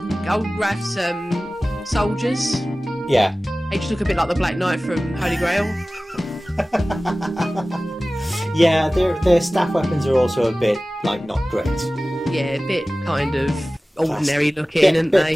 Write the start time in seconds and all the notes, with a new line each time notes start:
Already playing: G3 G#3 D#4 G4
0.09 F2 F3 G#3 D#4 G4, snare, closed hi-hat
0.41 G#4, closed hi-hat
0.68 A#2 F#4, closed hi-hat
0.75 G4
1.02 G#4, closed hi-hat
1.31 F3 G#3 D#4 G4, snare, closed hi-hat
1.35 A#4
1.61 C2 G#3 D#4 G4 C5, kick, closed hi-hat
1.91 C2 C3 D#3 A#3 D4 D#4 A#4, kick, closed hi-hat
2.09 C3
2.21 A#3 D4 D#4 G4, closed hi-hat
2.38 A#3 D4 D#4
2.53 C3 D#3 A#3 D4, snare, closed hi-hat
2.83 A#4, closed hi-hat
3.14 G2 A#4, closed hi-hat
3.44 D#2 C5, closed hi-hat
3.74 C3 D#3 A#3 D4, snare, closed hi-hat
3.91 C2
4.05 D#3 A#3 D4 F5, kick, closed hi-hat
4.35 C3 A#3 D4 D#4 D#5, kick, closed hi-hat
4.51 C3 C5
4.66 A#3 D4 D#4 A#4, closed hi-hat
4.83 A#3 D4 D#4 C5
4.96 C2 C3 D#3 A#3 D4 A#4, snare, closed hi-hat
5.14 G4
5.27 F4, closed hi-hat
5.45 G4
5.57 F2 G4, closed hi-hat
5.88 closed hi-hat
6.18 C3 D#3 A#3 D4, snare, closed hi-hat
6.49 D#2, closed hi-hat
6.78 F2 F3 G#3 D#4 G4, kick, closed hi-hat
6.96 F3
7.09 G#3 D#4 G4, closed hi-hat
7.25 G#3 D#4 G4
7.39 F3 G#3 D#4 G4 D#5, snare, closed hi-hat
7.70 C5, closed hi-hat
8.00 C2 A#4, closed hi-hat
8.31 G#2 A#4, closed hi-hat
8.61 F3 G#3 D#4 G4, snare, closed hi-hat
8.77 F2
8.91 G#3 D#4 G4 G#4, kick, closed hi-hat
9.21 F3 G#3 D#4 G4, kick, closed hi-hat
9.38 F3
9.52 G#3 D#4 G4, closed hi-hat
9.68 G#3 D#4 G5
9.82 F2 F3 G#3 D#4 G4, snare, closed hi-hat
10.14 G#4, closed hi-hat
10.43 A#2 G4, closed hi-hat
10.74 G#4, closed hi-hat
11.04 F3 G#3 D#4 G4 A#4, snare, closed hi-hat
11.35 C2 C5, kick, closed hi-hat
11.64 C2 C3 D#3 A#3 D4 D#4 A#4, kick, closed hi-hat
11.82 C3
11.95 D4 D#4 G4 A#4, closed hi-hat
12.11 D4 D#4 G4
12.25 C3 D#3 A#3 D4, snare, closed hi-hat
12.57 C5, closed hi-hat
12.86 G2 C5, closed hi-hat
13.17 D#2 A#4, closed hi-hat
13.47 C3 D#3 A#3 D4, snare, closed hi-hat
13.63 C2 G#4